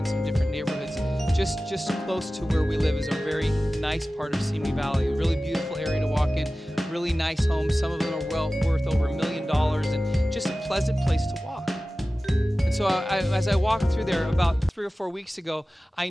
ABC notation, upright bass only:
X:1
M:4/4
L:1/16
Q:"Swing 16ths" 1/4=98
K:Ab
V:1 name="Upright bass" clef=bass
A,,,4 z2 C,,2 G,,,2 z4 z B,,, | A,,,4 z2 G,,,2 B,,,2 z2 A,,,2 F,,, z | D,,4 z2 A,,,2 C,,2 z4 E,, z | D,,4 z2 A,,,2 C,,2 z4 A,,,2- |
A,,,4 z2 C,,2 G,,,2 z4 B,,, z | A,,,4 z2 A,,,2 G,,,2 B,,,2 A,,, z B,,, C,, |]